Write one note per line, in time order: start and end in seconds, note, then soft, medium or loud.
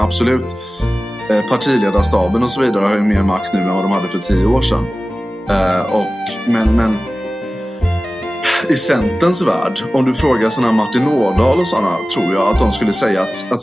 0.00 0.53 F2 medium
0.00 0.40 F3 soft
0.00 0.40 C4 soft
0.00 0.41 F4 medium
0.00 0.41 A4 soft
0.00 0.63 C5 medium
0.41 0.80 F3 medium
0.41 0.81 C4 medium
0.41 0.81 F4 medium
0.41 0.81 A4 medium
0.79 0.94 A#1 medium
0.79 1.20 A#2 medium
0.79 1.20 D3 medium
0.79 1.18 F3 soft
0.79 1.19 A#3 medium
0.79 1.19 D4 medium
0.79 1.20 A#4 medium
0.79 1.21 D5 medium
1.19 1.40 F3 soft
1.19 1.41 A#3 soft
1.19 1.40 D4 soft
1.19 1.40 A#4 soft
1.19 1.52 A#5 loud
1.41 1.58 F3 soft
1.41 1.59 A#3 soft
1.41 1.59 D4 soft
1.41 1.59 A#4 soft
1.52 1.60 A#5 medium
1.59 1.80 F3 medium
1.59 1.80 A#3 medium
1.59 1.79 D4 soft
1.59 1.79 A#4 medium
1.59 2.01 A5 loud
1.80 1.98 F3 soft
1.80 1.98 A#3 soft
1.80 1.98 D4 soft
1.80 1.98 A#4 soft
1.97 2.48 D#2 medium
1.97 2.37 D#3 medium
1.97 2.35 G3 medium
1.97 2.35 A#3 medium
1.97 2.36 D#4 medium
1.97 2.36 A#4 medium
1.97 2.97 G5 medium
2.36 2.57 G3 soft
2.36 2.56 A#3 medium
2.36 2.56 D#4 medium
2.36 2.55 A#4 medium
2.56 2.74 A#3 soft
2.56 2.74 D#4 soft
2.56 2.75 A#4 soft
2.75 3.14 G3 medium
2.75 3.14 A#3 medium
2.75 3.14 D#4 medium
2.75 3.14 A#4 medium
3.13 3.27 F2 medium
3.13 3.52 F3 medium
3.13 3.52 C4 medium
3.13 3.53 F4 medium
3.13 3.54 A4 medium
3.36 3.96 F5 loud
3.53 3.74 F3 medium
3.53 3.74 C4 soft
3.53 3.73 F4 medium
3.53 3.72 A4 medium
3.73 3.91 C4 soft
3.73 3.91 F4 soft
3.73 3.91 A4 soft
3.91 4.30 F3 medium
3.91 4.31 C4 medium
3.91 4.31 F4 medium
3.91 4.31 A4 medium
3.91 4.23 D5 loud
4.25 4.35 C5 medium
4.29 4.81 A#1 medium
4.29 4.70 A#2 medium
4.29 4.70 D3 medium
4.29 4.69 F3 medium
4.29 4.70 A#3 medium
4.29 4.70 D4 medium
4.29 4.70 A#4 medium
4.34 5.32 A#4 medium
4.70 4.91 F3 soft
4.70 4.91 A#3 soft
4.70 4.90 D4 soft
4.70 4.90 A#4 medium
4.91 5.08 F3 soft
4.91 5.08 A#3 soft
4.91 5.08 D4 soft
4.91 5.09 A#4 soft
5.09 5.48 F3 soft
5.09 5.49 A#3 medium
5.09 5.48 D4 soft
5.09 5.49 A#4 medium
5.48 5.62 G1 medium
5.48 5.88 G2 medium
5.48 5.88 D3 medium
5.48 5.85 G3 medium
5.48 5.86 A#3 medium
5.48 5.86 D4 medium
5.48 5.87 G4 medium
5.48 5.72 G5 medium
5.71 5.90 F5 medium
5.86 6.25 G3 medium
5.86 6.27 A#3 medium
5.86 6.27 D4 medium
5.86 6.27 G4 medium
5.86 6.31 G5 medium
6.27 6.48 G3 soft
6.27 6.47 A#3 soft
6.27 6.47 D4 medium
6.27 6.46 G4 medium
6.27 6.49 D5 loud
6.47 6.64 G3 soft
6.47 6.65 A#3 soft
6.47 6.65 D4 soft
6.47 6.64 G4 soft
6.47 6.68 D5 medium
6.65 6.79 C2 medium
6.65 7.04 C3 medium
6.65 7.03 G3 medium
6.65 7.04 C4 medium
6.65 7.04 D#4 medium
6.65 7.04 G4 medium
6.65 6.90 C5 medium
6.88 7.09 D5 medium
7.04 7.26 G3 medium
7.04 7.24 C4 medium
7.04 7.24 D#4 medium
7.04 7.23 G4 medium
7.04 7.66 C5 medium
7.24 7.41 C4 soft
7.24 7.42 D#4 soft
7.24 7.42 G4 soft
7.41 7.81 G3 medium
7.41 7.80 C4 soft
7.41 7.81 D#4 medium
7.41 7.82 G4 medium
7.81 7.96 F2 medium
7.81 8.20 F3 medium
7.81 8.21 C4 medium
7.81 8.21 F4 medium
7.81 8.22 A4 medium
7.81 8.06 F5 medium
8.05 8.24 D#5 medium
8.21 8.43 F3 medium
8.21 8.43 C4 medium
8.21 8.42 F4 medium
8.21 8.41 A4 medium
8.21 8.64 F5 medium
8.43 8.60 C4 soft
8.43 8.60 F4 soft
8.43 8.60 A4 soft
8.60 8.82 F3 soft
8.60 8.82 C4 soft
8.60 8.82 F4 medium
8.60 8.81 A4 medium
8.60 8.82 C5 loud
8.82 9.01 C4 soft
8.82 9.00 F4 soft
8.82 9.00 A4 soft
8.82 9.03 C5 medium
9.00 9.14 F2 medium
9.00 9.38 F3 medium
9.00 9.39 A#3 medium
9.00 9.39 D4 medium
9.00 9.22 A#4 medium
9.00 9.39 A#4 medium
9.23 9.31 C5 medium
9.39 9.78 F3 medium
9.39 9.78 A#3 medium
9.39 9.79 D4 medium
9.39 9.79 A#4 medium
9.39 9.97 A#4 medium
9.79 10.00 F3 medium
9.79 9.99 A#3 medium
9.79 9.99 D4 medium
9.79 9.98 A#4 medium
9.99 10.17 A#3 soft
9.99 10.18 D4 soft
9.99 10.18 A#4 soft
10.18 10.32 D#2 medium
10.18 10.58 D#3 medium
10.18 10.56 G3 medium
10.18 10.57 A#3 medium
10.18 10.58 D#4 medium
10.18 10.58 A#4 medium
10.18 10.43 A#5 loud
10.41 10.60 A5 medium
10.57 10.79 G3 soft
10.57 10.78 A#3 medium
10.57 10.77 D#4 medium
10.57 10.76 A#4 medium
10.57 11.00 A#5 medium
10.77 10.95 A#3 soft
10.77 10.95 D#4 soft
10.77 10.96 A#4 soft
10.96 11.18 G3 soft
10.96 11.17 A#3 medium
10.96 11.17 D#4 soft
10.96 11.16 A#4 medium
10.96 11.19 G5 loud
11.17 11.35 A#3 soft
11.17 11.35 D#4 soft
11.17 11.36 A#4 soft
11.17 11.39 G5 medium
11.35 11.50 F2 medium
11.35 11.74 F3 medium
11.35 11.74 C4 medium
11.35 11.75 F4 medium
11.35 11.75 A4 medium
11.35 11.62 C6 loud
11.61 11.78 A#5 medium
11.75 11.97 F3 medium
11.75 11.95 C4 medium
11.75 11.96 F4 medium
11.75 11.94 A4 medium
11.75 12.15 C6 medium
11.95 12.14 C4 soft
11.95 12.15 F4 soft
11.95 12.14 A4 soft
12.14 12.36 F3 medium
12.14 12.35 C4 medium
12.14 12.35 F4 medium
12.14 12.34 A4 medium
12.14 12.35 F5 loud
12.36 12.53 C4 soft
12.36 12.54 F4 soft
12.36 12.54 A4 soft
12.36 12.58 F5 loud
12.53 12.67 C2 medium
12.53 12.93 C3 medium
12.53 12.93 D#3 medium
12.53 12.92 G3 medium
12.53 12.92 C4 medium
12.53 12.93 D4 medium
12.53 12.93 G4 medium
12.53 12.77 G5 loud
12.76 12.97 F5 medium
12.93 13.13 G3 medium
12.93 13.13 C4 medium
12.93 13.12 D4 medium
12.93 13.11 G4 medium
12.93 13.15 G5 loud
13.13 13.30 G3 soft
13.13 13.30 C4 soft
13.13 13.31 D4 soft
13.13 13.32 G4 soft
13.13 13.36 D#5 loud
13.31 13.54 G3 medium
13.31 13.54 C4 medium
13.31 13.54 D4 medium
13.31 13.54 G4 medium
13.31 13.45 D5 loud
13.46 13.54 D#5 medium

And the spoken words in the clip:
absolut. Eh, partiledarstaben och så vidare har ju mer makt nu än vad de hade för tio år sedan. Eh, och, men, men i Centerns värld, om du frågar sådana Martin Ådahl och sådana, tror jag att de skulle säga att, att